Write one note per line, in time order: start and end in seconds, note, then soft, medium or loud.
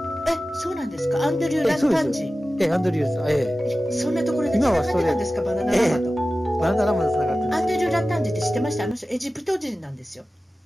0.00 0.94 E2 soft
0.00 0.26 F#4 soft
0.04 0.56 C#5 soft
0.04 0.12 E5 soft
0.04 0.10 E6 medium
0.10 0.19 E5 soft
0.10 0.17 E6 soft
0.17 0.26 E5 soft
0.17 0.23 E6 medium
0.23 0.33 E5 soft
0.23 0.30 E6 soft
0.30 0.39 E5 soft
0.30 0.36 E6 medium
0.36 0.86 F#4 soft
0.36 0.46 E5 soft
0.36 0.42 E6 soft
0.42 0.53 E5 soft
0.42 0.49 E6 medium
0.49 0.56 E6 soft
0.53 0.60 E5 soft
0.53 0.62 E6 medium
0.60 0.64 E5 soft
0.60 0.64 E6 soft
0.68 0.98 C#4 soft
0.98 2.68 C#3 medium
0.98 1.26 B4 medium
1.13 1.36 D#4 soft
1.28 1.51 C#4 soft
1.28 1.55 C#5 medium
1.42 1.56 D#4 soft
1.57 1.80 C#4 soft
1.57 1.98 E5 medium
1.72 1.94 D#4 soft
1.85 2.09 C#4 soft
2.00 2.23 D#4 soft
2.00 2.15 C#5 medium
2.14 2.38 G#3 soft
2.14 2.70 D#5 medium
2.29 2.52 D#4 soft
2.43 2.66 C#4 soft
2.58 2.72 D#4 soft
2.72 4.41 A2 medium
2.72 3.00 F#5 medium
2.87 3.10 F#4 soft
3.01 3.24 B4 soft
3.01 3.43 E5 medium
3.15 3.30 C#5 soft
3.30 3.53 B4 soft
3.45 3.68 F#4 soft
3.45 3.59 D#5 medium
3.59 3.82 B4 soft
3.59 3.66 C#5 medium
3.66 3.73 C#5 medium
3.73 3.97 F#4 soft
3.73 3.79 C#5 medium
3.79 3.86 C#5 medium
3.86 4.11 B3 soft
3.86 3.92 C#5 medium
3.92 3.99 C#5 medium
3.99 4.25 F#4 medium
3.99 4.05 C#5 medium
4.05 4.13 C#5 medium
4.13 4.19 C#5 medium
4.17 4.40 B4 soft
4.17 4.28 C#5 medium
4.32 4.46 F#4 soft
4.32 4.46 D#5 medium
4.46 6.13 E2 medium
4.46 4.73 E5 medium
4.61 4.83 F#4 soft
4.75 4.98 B4 soft
4.75 4.89 F#5 medium
4.89 5.03 C#5 soft
4.89 5.04 A5 medium
5.03 5.26 B4 soft
5.03 5.44 G#5 medium
5.17 5.40 F#4 soft
5.31 5.54 B4 medium
5.46 5.69 F#4 soft
5.46 5.60 E5 medium
5.61 5.83 B3 soft
5.61 6.15 F#5 medium
5.75 5.97 F#4 medium
5.88 6.11 B4 medium
6.03 6.17 F#4 soft
6.17 7.82 E2 medium
6.17 6.44 A5 medium
6.31 6.53 F#4 soft
6.45 6.68 A4 medium
6.45 6.59 G#5 medium
6.59 6.73 B4 soft
6.59 6.73 E5 medium
6.73 6.96 A4 medium
6.73 6.87 F#5 medium
6.87 7.09 F#4 medium
6.87 7.01 E5 medium
7.01 7.23 A4 medium
7.01 7.07 F#5 medium
7.07 7.14 F#5 medium
7.14 7.38 F#4 medium
7.14 7.22 F#5 medium
7.22 7.28 F#5 medium
7.28 7.52 A3 medium
7.28 7.35 F#5 medium
7.35 7.41 F#5 medium
7.41 7.66 F#4 medium
7.41 7.49 F#5 medium
7.49 7.57 F#5 medium
7.57 7.80 A4 medium
7.57 7.63 F#5 medium
7.63 7.71 F#5 medium
7.71 7.86 F#4 medium
7.71 7.78 F#5 medium
7.78 7.82 F#5 medium
7.86 8.91 A2 medium
7.86 8.13 C#5 medium
8.00 8.23 D#4 medium
8.15 8.37 G#4 medium
8.15 8.42 D#5 medium
8.28 8.42 A4 soft
8.42 8.65 G#4 medium
8.42 8.91 F#5 medium
8.57 8.80 D#4 medium
8.70 8.91 G#4 medium
8.84 8.91 D#4 medium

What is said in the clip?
え、そうなんですか、アンドリュー・ラッタンジ。え、アンドリュース、ええいやそんなところで繋がってたんですか、バナナラマと。バナナラマンと繋がってアンドリュー・ラッタンジって知ってました？あの人、エジプト人なんですよ。